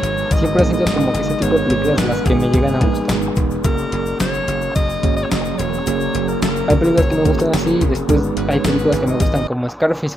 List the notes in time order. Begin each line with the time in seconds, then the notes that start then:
Already playing: G#3 B3 D#4 G#4 B4 C#5
0.02 G#1, closed hi-hat, shaker
0.18 shaker
0.31 G#1 D#5, kick, closed hi-hat, shaker
0.45 shaker
0.58 A#1 G#3 B3 D#4 G#4 A#4, kick, closed hi-hat
0.73 D#5, shaker
0.86 G#1, snare, closed hi-hat, tambourine, shaker
1.00 shaker
1.14 F#1, closed hi-hat, shaker
1.29 shaker
1.42 G#1 G#3 B3 D#4 G#4 B4 C#5, closed hi-hat, shaker
1.57 shaker
1.69 G#1, closed hi-hat
1.84 shaker
1.97 G#1 B4, snare, closed hi-hat, tambourine, shaker
2.12 shaker
2.26 G#1 G#4, kick, closed hi-hat, shaker
2.40 shaker
2.53 G#1, kick, closed hi-hat, shaker
2.68 shaker
2.81 A#1 G#3 B3 D#4 G#4 B4, kick, closed hi-hat
2.95 shaker
3.09 G#1, snare, closed hi-hat, tambourine, shaker
3.22 shaker
3.36 E1, kick, closed hi-hat, shaker
3.51 shaker
3.64 F#1 F#3 A#3 C#4 F#4 G#4 A#4, kick, closed hi-hat, shaker
3.78 shaker
3.92 F#1, closed hi-hat
4.06 shaker
4.20 F#1 C#5, snare, closed hi-hat, tambourine, shaker
4.34 shaker
4.48 F#1, closed hi-hat, shaker
4.62 shaker
4.75 F#1 D#5, kick, closed hi-hat, shaker
4.90 shaker
5.03 G#1 A#3 C#4 F#4 G#4 C#5, kick, closed hi-hat
5.17 D#5, shaker
5.24 C#5
5.30 F#1 D#5, snare, closed hi-hat, tambourine, shaker
5.45 shaker
5.58 E1 C#5, closed hi-hat, shaker
5.74 shaker
5.86 F#1 A#3 C#4 F#4 G#4 A#4, closed hi-hat, shaker
6.00 shaker
6.14 F#1, closed hi-hat, shaker
6.28 A#4, shaker
6.42 F#1 A#4, snare, closed hi-hat, tambourine, shaker
6.56 shaker
6.70 F#1, kick, closed hi-hat, shaker
6.84 shaker
6.98 F#1 C#5, kick, closed hi-hat, shaker
7.12 shaker
7.25 G#1 A#3 C#4 F#4 G#4 A#4, kick, closed hi-hat, shaker
7.39 closed hi-hat, shaker
7.53 F#1, snare, closed hi-hat, tambourine, shaker
7.67 shaker
7.81 F#1, kick, closed hi-hat, shaker
7.95 closed hi-hat, shaker
8.09 G#1 G#3 B3 D#4 G#4 A#4, kick, closed hi-hat, shaker
8.16 B4
8.23 shaker
8.36 G#1 B4, closed hi-hat
8.51 C#5, shaker
8.64 G#1 B4, snare, closed hi-hat, tambourine, shaker
8.79 shaker
8.93 G#1, closed hi-hat, shaker
9.07 D#5, shaker
9.20 G#1 D#5, kick, closed hi-hat, shaker
9.35 shaker